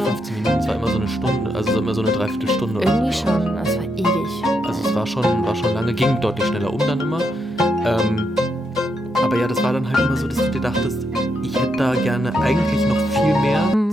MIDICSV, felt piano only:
0, 0, Header, 1, 2, 480
1, 0, Start_track
1, 0, Key_signature, -4, "minor"
1, 0, Tempo, 793651
1, 273, Time_signature, 3, 2, 24, 8
1, 8309, End_track
2, 0, Start_track
2, 0, Title_t, "Felt piano"
2, 0, Program_c, 0, 0
2, 0, Control_c, 0, 64, 127
2, 0, Note_on_c, 0, 41, 58
2, 0, Note_on_c, 0, 48, 51
2, 0, Note_on_c, 0, 56, 43
2, 0, Note_on_c, 0, 60, 49
2, 0, Note_on_c, 0, 79, 75
2, 0, Note_on_c, 0, 80, 80
2, 0, Note_on_c, 0, 82, 81
2, 0, Note_on_c, 0, 84, 83
2, 36, Note_off_c, 0, 56, 0
2, 36, Note_on_c, 0, 56, 41
2, 179, Note_off_c, 0, 60, 0
2, 250, Note_off_c, 0, 41, 0
2, 254, Note_off_c, 0, 80, 0
2, 276, Note_off_c, 0, 56, 0
2, 279, Note_on_c, 0, 39, 56
2, 281, Note_on_c, 0, 77, 79
2, 283, Control_c, 0, 64, 0
2, 285, Note_off_c, 0, 48, 0
2, 285, Note_off_c, 0, 79, 0
2, 286, Note_off_c, 0, 82, 0
2, 287, Note_off_c, 0, 84, 0
2, 389, Control_c, 0, 64, 127
2, 520, Note_on_c, 0, 55, 49
2, 737, Note_off_c, 0, 77, 0
2, 752, Note_on_c, 0, 79, 63
2, 759, Note_on_c, 0, 46, 50
2, 906, Note_off_c, 0, 55, 0
2, 1007, Note_on_c, 0, 55, 44
2, 1146, Note_off_c, 0, 46, 0
2, 1215, Note_off_c, 0, 79, 0
2, 1247, Note_on_c, 0, 60, 47
2, 1391, Note_off_c, 0, 55, 0
2, 1492, Note_on_c, 0, 55, 43
2, 1631, Note_off_c, 0, 60, 0
2, 1704, Note_off_c, 0, 39, 0
2, 1729, Note_off_c, 0, 55, 0
2, 1731, Note_on_c, 0, 39, 56
2, 1731, Note_on_c, 0, 77, 89
2, 1735, Control_c, 0, 64, 0
2, 1846, Control_c, 0, 64, 127
2, 1951, Note_off_c, 0, 77, 0
2, 1975, Note_on_c, 0, 56, 50
2, 1977, Note_on_c, 0, 75, 60
2, 2208, Note_on_c, 0, 46, 48
2, 2352, Note_off_c, 0, 56, 0
2, 2424, Note_off_c, 0, 75, 0
2, 2447, Note_on_c, 0, 84, 86
2, 2448, Note_on_c, 0, 56, 40
2, 2588, Note_off_c, 0, 46, 0
2, 2667, Note_off_c, 0, 84, 0
2, 2681, Note_on_c, 0, 82, 74
2, 2685, Note_on_c, 0, 61, 52
2, 2827, Note_off_c, 0, 56, 0
2, 2927, Note_on_c, 0, 56, 48
2, 3067, Note_off_c, 0, 61, 0
2, 3137, Note_off_c, 0, 82, 0
2, 3140, Note_off_c, 0, 39, 0
2, 3164, Note_off_c, 0, 56, 0
2, 3169, Note_on_c, 0, 41, 59
2, 3169, Note_on_c, 0, 80, 81
2, 3171, Control_c, 0, 64, 0
2, 3275, Control_c, 0, 64, 127
2, 3408, Note_on_c, 0, 56, 47
2, 3620, Note_off_c, 0, 80, 0
2, 3639, Note_on_c, 0, 77, 76
2, 3643, Note_on_c, 0, 48, 49
2, 3786, Note_off_c, 0, 56, 0
2, 3883, Note_on_c, 0, 56, 42
2, 4021, Note_off_c, 0, 48, 0
2, 4122, Note_on_c, 0, 60, 52
2, 4260, Note_off_c, 0, 56, 0
2, 4328, Note_off_c, 0, 77, 0
2, 4359, Note_on_c, 0, 56, 51
2, 4499, Note_off_c, 0, 60, 0
2, 4569, Note_off_c, 0, 41, 0
2, 4593, Note_off_c, 0, 56, 0
2, 4593, Note_on_c, 0, 41, 60
2, 4595, Note_on_c, 0, 80, 93
2, 4600, Control_c, 0, 64, 0
2, 4710, Control_c, 0, 64, 127
2, 4833, Note_on_c, 0, 56, 51
2, 5073, Note_on_c, 0, 48, 49
2, 5210, Note_off_c, 0, 56, 0
2, 5305, Note_on_c, 0, 56, 41
2, 5450, Note_off_c, 0, 48, 0
2, 5519, Note_off_c, 0, 80, 0
2, 5535, Note_on_c, 0, 84, 83
2, 5548, Note_on_c, 0, 60, 52
2, 5687, Note_off_c, 0, 56, 0
2, 5789, Note_on_c, 0, 56, 47
2, 5934, Note_off_c, 0, 60, 0
2, 6000, Note_off_c, 0, 84, 0
2, 6005, Note_off_c, 0, 41, 0
2, 6013, Note_on_c, 0, 89, 92
2, 6031, Note_off_c, 0, 56, 0
2, 6031, Note_on_c, 0, 39, 59
2, 6038, Control_c, 0, 64, 0
2, 6128, Control_c, 0, 64, 127
2, 6275, Note_on_c, 0, 55, 51
2, 6511, Note_on_c, 0, 46, 47
2, 6653, Note_off_c, 0, 55, 0
2, 6754, Note_on_c, 0, 55, 39
2, 6890, Note_off_c, 0, 46, 0
2, 6952, Note_off_c, 0, 89, 0
2, 6981, Note_on_c, 0, 75, 56
2, 6994, Note_on_c, 0, 60, 47
2, 7134, Note_off_c, 0, 55, 0
2, 7237, Note_on_c, 0, 55, 45
2, 7380, Note_off_c, 0, 60, 0
2, 7446, Note_off_c, 0, 75, 0
2, 7449, Note_off_c, 0, 39, 0
2, 7466, Note_on_c, 0, 82, 79
2, 7477, Note_off_c, 0, 55, 0
2, 7479, Note_on_c, 0, 39, 58
2, 7482, Control_c, 0, 64, 0
2, 7583, Control_c, 0, 64, 127
2, 7716, Note_on_c, 0, 56, 43
2, 7926, Note_off_c, 0, 82, 0
2, 7956, Note_on_c, 0, 80, 70
2, 7959, Note_on_c, 0, 46, 40
2, 8067, Note_off_c, 0, 80, 0
2, 8074, Note_on_c, 0, 82, 72
2, 8099, Note_off_c, 0, 56, 0
2, 8186, Note_off_c, 0, 82, 0
2, 8188, Note_on_c, 0, 79, 64
2, 8202, Note_on_c, 0, 56, 34
2, 8304, Note_off_c, 0, 79, 0
2, 8309, Note_off_c, 0, 39, 0
2, 8309, Note_off_c, 0, 46, 0
2, 8309, Note_off_c, 0, 56, 0
2, 8309, End_track
0, 0, End_of_file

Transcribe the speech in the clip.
so 15 Minuten, es war immer so eine Stunde, also so immer so eine Dreiviertelstunde irgendwie oder so. ich. schon. Es war ewig. Also Ja, es war schon, war schon lange, ging deutlich schneller um dann immer. Ähm, aber ja, das war dann halt immer so, dass du dir dachtest, ich hätte da gerne eigentlich noch viel mehr Mhm.